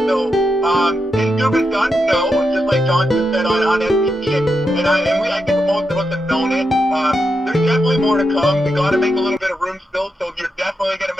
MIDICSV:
0, 0, Header, 1, 2, 480
1, 0, Start_track
1, 0, Tempo, 786370
1, 685, Time_signature, 2, 2, 24, 8
1, 2597, Tempo, 813008
1, 3557, Tempo, 829876
1, 4517, Tempo, 879765
1, 4997, Tempo, 1011804
1, 5448, End_track
2, 0, Start_track
2, 0, Title_t, "Nylon-string guitar"
2, 0, Program_c, 0, 24
2, 0, Note_on_c, 0, 59, 38
2, 0, Note_on_c, 0, 62, 44
2, 0, Note_on_c, 0, 69, 80
2, 195, Note_off_c, 0, 69, 0
2, 201, Note_on_c, 0, 67, 71
2, 447, Note_off_c, 0, 59, 0
2, 452, Note_off_c, 0, 62, 0
2, 455, Note_on_c, 0, 59, 42
2, 459, Note_on_c, 0, 62, 44
2, 667, Note_off_c, 0, 59, 0
2, 667, Note_off_c, 0, 67, 0
2, 669, Note_off_c, 0, 62, 0
2, 691, Note_on_c, 0, 45, 61
2, 693, Note_on_c, 0, 69, 73
2, 921, Note_off_c, 0, 45, 0
2, 928, Note_on_c, 0, 60, 43
2, 931, Note_on_c, 0, 64, 51
2, 1150, Note_off_c, 0, 69, 0
2, 1169, Note_on_c, 0, 76, 82
2, 1288, Note_off_c, 0, 76, 0
2, 1300, Note_on_c, 0, 72, 77
2, 1410, Note_off_c, 0, 60, 0
2, 1411, Note_off_c, 0, 64, 0
2, 1412, Note_off_c, 0, 72, 0
2, 1415, Note_on_c, 0, 74, 84
2, 1417, Note_on_c, 0, 60, 48
2, 1420, Note_on_c, 0, 64, 46
2, 1628, Note_off_c, 0, 60, 0
2, 1629, Note_off_c, 0, 64, 0
2, 1641, Note_off_c, 0, 74, 0
2, 1659, Note_on_c, 0, 48, 64
2, 1660, Note_on_c, 0, 72, 93
2, 1881, Note_off_c, 0, 72, 0
2, 1884, Note_off_c, 0, 48, 0
2, 1895, Note_on_c, 0, 71, 83
2, 1897, Note_on_c, 0, 57, 43
2, 1901, Note_on_c, 0, 64, 50
2, 2119, Note_off_c, 0, 71, 0
2, 2136, Note_on_c, 0, 69, 83
2, 2358, Note_off_c, 0, 69, 0
2, 2370, Note_off_c, 0, 57, 0
2, 2371, Note_off_c, 0, 64, 0
2, 2377, Note_on_c, 0, 57, 41
2, 2378, Note_on_c, 0, 64, 47
2, 2379, Note_on_c, 0, 67, 87
2, 2487, Note_off_c, 0, 67, 0
2, 2490, Note_on_c, 0, 71, 79
2, 2581, Note_off_c, 0, 57, 0
2, 2582, Note_off_c, 0, 64, 0
2, 2601, Note_off_c, 0, 71, 0
2, 2606, Note_on_c, 0, 69, 97
2, 2610, Note_on_c, 0, 50, 65
2, 2715, Note_off_c, 0, 69, 0
2, 2725, Note_on_c, 0, 71, 91
2, 2827, Note_off_c, 0, 50, 0
2, 2834, Note_off_c, 0, 71, 0
2, 2839, Note_on_c, 0, 54, 50
2, 2842, Note_on_c, 0, 62, 53
2, 2842, Note_on_c, 0, 72, 81
2, 2951, Note_off_c, 0, 72, 0
2, 2953, Note_on_c, 0, 74, 87
2, 3069, Note_off_c, 0, 74, 0
2, 3072, Note_on_c, 0, 76, 97
2, 3307, Note_off_c, 0, 76, 0
2, 3312, Note_off_c, 0, 54, 0
2, 3316, Note_off_c, 0, 62, 0
2, 3318, Note_on_c, 0, 54, 48
2, 3323, Note_on_c, 0, 62, 53
2, 3323, Note_on_c, 0, 74, 74
2, 3535, Note_off_c, 0, 54, 0
2, 3537, Note_off_c, 0, 62, 0
2, 3550, Note_off_c, 0, 74, 0
2, 3567, Note_on_c, 0, 52, 62
2, 3571, Note_on_c, 0, 72, 102
2, 3793, Note_off_c, 0, 52, 0
2, 3804, Note_on_c, 0, 60, 47
2, 3806, Note_on_c, 0, 55, 48
2, 4023, Note_off_c, 0, 72, 0
2, 4038, Note_on_c, 0, 79, 96
2, 4266, Note_off_c, 0, 79, 0
2, 4275, Note_off_c, 0, 55, 0
2, 4277, Note_off_c, 0, 60, 0
2, 4281, Note_on_c, 0, 55, 43
2, 4282, Note_on_c, 0, 78, 84
2, 4284, Note_on_c, 0, 60, 47
2, 4496, Note_off_c, 0, 55, 0
2, 4497, Note_off_c, 0, 60, 0
2, 4509, Note_off_c, 0, 78, 0
2, 4518, Note_on_c, 0, 52, 61
2, 4521, Note_on_c, 0, 69, 84
2, 4744, Note_off_c, 0, 52, 0
2, 4756, Note_on_c, 0, 61, 47
2, 4758, Note_on_c, 0, 55, 39
2, 4978, Note_off_c, 0, 55, 0
2, 4978, Note_off_c, 0, 61, 0
2, 4979, Note_off_c, 0, 69, 0
2, 5002, Note_on_c, 0, 74, 77
2, 5006, Note_on_c, 0, 50, 48
2, 5110, Note_on_c, 0, 69, 72
2, 5112, Note_off_c, 0, 74, 0
2, 5226, Note_off_c, 0, 50, 0
2, 5228, Note_off_c, 0, 69, 0
2, 5228, Note_on_c, 0, 57, 35
2, 5230, Note_on_c, 0, 60, 42
2, 5231, Note_on_c, 0, 66, 66
2, 5448, Note_off_c, 0, 57, 0
2, 5448, Note_off_c, 0, 60, 0
2, 5448, Note_off_c, 0, 66, 0
2, 5448, End_track
0, 0, End_of_file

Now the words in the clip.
So um, is Dubas done? No. Just like Johnston said on, on SCP, and, and, I, and we, I think most of us have known it. Um, there's definitely more to come. We got to make a little bit of room still, so you're definitely going to